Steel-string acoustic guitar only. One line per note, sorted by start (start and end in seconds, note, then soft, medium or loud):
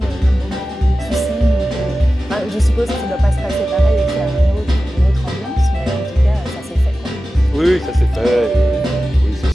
0.00 0.10 F#3 medium
0.00 0.10 C4 loud
0.10 0.23 C4 medium
0.10 0.22 D4 medium
0.10 0.21 A4 medium
0.22 0.40 G2 medium
0.22 0.40 D3 medium
0.22 0.40 F3 medium
0.22 0.40 B3 medium
0.22 0.40 D4 medium
0.22 0.39 G4 medium
0.40 0.51 F3 soft
0.40 0.52 B3 soft
0.40 0.52 D4 medium
0.40 0.51 G4 medium
0.52 0.70 G2 medium
0.52 0.70 D3 medium
0.52 0.70 F3 loud
0.52 0.70 B3 medium
0.52 0.69 D4 medium
0.52 0.68 G4 medium
0.69 0.79 F3 soft
0.69 0.81 B3 medium
0.69 0.82 D4 soft
0.69 0.81 G4 medium
0.80 0.99 F3 medium
0.80 0.99 B3 medium
0.80 0.99 D4 medium
0.80 0.97 G4 medium
0.99 1.10 F3 soft
0.99 1.10 B3 medium
0.99 1.11 D4 medium
0.99 1.11 G4 medium
1.10 1.29 G2 medium
1.10 1.29 D3 medium
1.10 1.29 F3 medium
1.10 1.29 B3 medium
1.10 1.28 D4 medium
1.10 1.27 G4 loud
1.28 1.40 F3 soft
1.28 1.40 B3 medium
1.28 1.41 D4 medium
1.28 1.40 G4 medium
1.40 1.58 G2 medium
1.40 1.59 D3 medium
1.40 1.59 F3 medium
1.40 1.59 B3 medium
1.40 1.59 D4 medium
1.40 1.57 G4 medium
1.58 1.70 F3 soft
1.58 1.70 B3 medium
1.58 1.71 D4 soft
1.58 1.70 G4 medium
1.70 1.88 G2 medium
1.70 1.88 D3 loud
1.70 1.89 F3 loud
1.70 1.88 B3 loud
1.70 1.87 D4 loud
1.70 1.86 G4 medium
1.87 1.98 F3 medium
1.87 1.99 B3 medium
1.87 2.00 D4 medium
1.87 1.99 G4 medium
2.00 2.18 F3 medium
2.00 2.18 B3 medium
2.00 2.18 D4 medium
2.00 2.16 G4 medium
2.17 2.29 F3 soft
2.17 2.29 B3 medium
2.17 2.30 D4 medium
2.17 2.29 G4 medium
2.29 2.47 G2 medium
2.29 2.48 D3 loud
2.29 2.48 F3 medium
2.29 2.48 B3 medium
2.29 2.47 D4 loud
2.29 2.46 G4 loud
2.47 2.58 F3 medium
2.47 2.58 B3 medium
2.47 2.59 D4 medium
2.47 2.59 G4 medium
2.58 2.77 G2 medium
2.58 2.77 D3 medium
2.58 2.77 F3 medium
2.58 2.77 B3 medium
2.58 2.77 D4 medium
2.58 2.75 G4 loud
2.76 2.88 F3 soft
2.76 2.88 B3 soft
2.76 2.89 D4 medium
2.76 2.89 G4 medium
2.88 3.07 G2 medium
2.88 3.07 D3 medium
2.88 3.07 F3 medium
2.88 3.07 B3 medium
2.88 3.06 D4 medium
2.88 3.05 G4 medium
3.06 3.16 F3 soft
3.06 3.17 B3 soft
3.06 3.18 D4 medium
3.06 3.18 G4 medium
3.17 3.36 F3 medium
3.17 3.37 B3 medium
3.17 3.36 D4 medium
3.17 3.35 G4 medium
3.36 3.48 F3 soft
3.36 3.48 B3 medium
3.36 3.48 D4 medium
3.36 3.48 G4 medium
3.48 3.66 G2 medium
3.48 3.67 D3 medium
3.48 3.67 F3 medium
3.48 3.66 B3 medium
3.48 3.65 D4 medium
3.48 3.64 G4 medium
3.65 3.77 F3 soft
3.65 3.77 B3 soft
3.65 3.78 D4 medium
3.65 3.78 G4 medium
3.77 3.96 G2 medium
3.77 3.96 D3 medium
3.77 3.96 F3 medium
3.77 3.96 B3 medium
3.77 3.95 D4 medium
3.77 3.94 G4 medium
3.95 4.07 F3 soft
3.95 4.07 B3 soft
3.95 4.07 D4 soft
3.95 4.07 G4 medium
4.06 4.25 G2 medium
4.06 4.26 D3 loud
4.06 4.26 F3 loud
4.06 4.25 B3 loud
4.06 4.24 D4 loud
4.06 4.23 G4 loud
4.24 4.35 F3 soft
4.24 4.36 B3 medium
4.24 4.37 D4 medium
4.24 4.37 G4 medium
4.36 4.55 F3 medium
4.36 4.55 B3 medium
4.36 4.55 D4 medium
4.36 4.54 G4 medium
4.55 4.66 F3 medium
4.55 4.66 B3 medium
4.55 4.67 D4 medium
4.55 4.67 G4 medium
4.66 4.85 G2 medium
4.66 4.85 D3 loud
4.66 4.85 F3 medium
4.66 4.86 B3 loud
4.66 4.85 D4 loud
4.66 4.84 G4 loud
4.85 4.97 F3 medium
4.85 4.97 B3 soft
4.85 4.97 D4 medium
4.85 4.97 G4 medium
4.97 5.15 C3 medium
4.97 5.15 G3 medium
4.97 5.15 A#3 medium
4.97 5.15 E4 medium
4.97 5.13 G4 medium
5.14 5.25 A#3 soft
5.14 5.26 E4 medium
5.14 5.26 G4 medium
5.26 5.44 C3 loud
5.26 5.45 G3 loud
5.26 5.45 A#3 loud
5.26 5.45 E4 loud
5.26 5.43 G4 loud
5.44 5.56 A#3 soft
5.44 5.56 E4 medium
5.44 5.56 G4 medium
5.56 5.74 G3 soft
5.56 5.75 A#3 medium
5.56 5.73 E4 medium
5.56 5.72 G4 medium
5.73 5.85 A#3 soft
5.73 5.85 E4 soft
5.73 5.85 G4 soft
5.85 6.04 C3 medium
5.85 6.04 G3 medium
5.85 6.04 A#3 medium
5.85 6.03 E4 medium
5.85 6.02 G4 loud
6.03 6.15 A#3 soft
6.03 6.15 E4 soft
6.03 6.15 G4 medium
6.15 6.34 C3 medium
6.15 6.34 G3 medium
6.15 6.34 A#3 medium
6.15 6.33 E4 medium
6.15 6.32 G4 medium
6.33 6.45 A#3 soft
6.33 6.45 E4 soft
6.33 6.45 G4 soft
6.44 6.63 C3 loud
6.44 6.64 G3 medium
6.44 6.64 A#3 loud
6.44 6.64 E4 medium
6.44 6.62 G4 loud
6.63 6.75 A#3 medium
6.63 6.76 E4 medium
6.63 6.75 G4 medium
6.75 6.93 G3 medium
6.75 6.94 A#3 medium
6.75 6.93 E4 medium
6.75 6.92 G4 medium
6.94 7.05 A#3 medium
6.94 7.05 E4 medium
6.94 7.05 G4 medium
7.05 7.23 C3 medium
7.05 7.24 G3 medium
7.05 7.24 A#3 loud
7.05 7.23 E4 loud
7.05 7.21 G4 medium
7.22 7.36 A#3 soft
7.22 7.35 E4 medium
7.22 7.34 G4 medium
7.35 7.53 G2 medium
7.35 7.53 D3 medium
7.35 7.53 F3 medium
7.35 7.53 B3 medium
7.35 7.52 D4 medium
7.35 7.51 G4 medium
7.52 7.64 F3 soft
7.52 7.64 B3 medium
7.52 7.65 D4 medium
7.52 7.64 G4 medium
7.64 7.82 G2 loud
7.64 7.83 D3 loud
7.64 7.83 F3 loud
7.64 7.83 B3 loud
7.64 7.82 D4 medium
7.64 7.81 G4 loud
7.82 7.93 F3 medium
7.82 7.94 B3 medium
7.82 7.95 D4 medium
7.82 7.94 G4 medium
7.94 8.12 F3 medium
7.94 8.13 B3 medium
7.94 8.12 D4 medium
7.94 8.11 G4 medium
8.12 8.24 F3 soft
8.12 8.24 B3 soft
8.12 8.24 D4 medium
8.12 8.24 G4 medium
8.24 8.42 G2 medium
8.24 8.42 D3 medium
8.24 8.43 F3 medium
8.24 8.43 B3 medium
8.24 8.43 D4 medium
8.24 8.42 G4 medium
8.43 8.54 F3 soft
8.43 8.54 B3 medium
8.43 8.55 D4 medium
8.43 8.54 G4 medium
8.54 8.72 G2 medium
8.54 8.72 D3 medium
8.54 8.72 F3 medium
8.54 8.72 B3 medium
8.54 8.73 D4 medium
8.54 8.71 G4 medium
8.73 8.84 F3 soft
8.73 8.84 B3 soft
8.73 8.84 D4 medium
8.73 8.84 G4 medium
8.84 9.02 G2 medium
8.84 9.02 D3 medium
8.84 9.02 F3 medium
8.84 9.03 B3 loud
8.84 9.02 D4 loud
8.84 9.01 G4 loud
9.02 9.12 F3 medium
9.02 9.13 B3 medium
9.02 9.14 D4 medium
9.02 9.13 G4 medium
9.13 9.31 F3 medium
9.13 9.31 B3 medium
9.13 9.31 D4 medium
9.13 9.29 G4 medium
9.31 9.43 F3 medium
9.31 9.43 B3 medium
9.31 9.43 D4 medium
9.31 9.43 G4 medium
9.44 9.52 G2 medium
9.44 9.52 D3 medium
9.44 9.52 F3 medium
9.44 9.52 B3 medium
9.44 9.52 D4 loud
9.44 9.52 G4 medium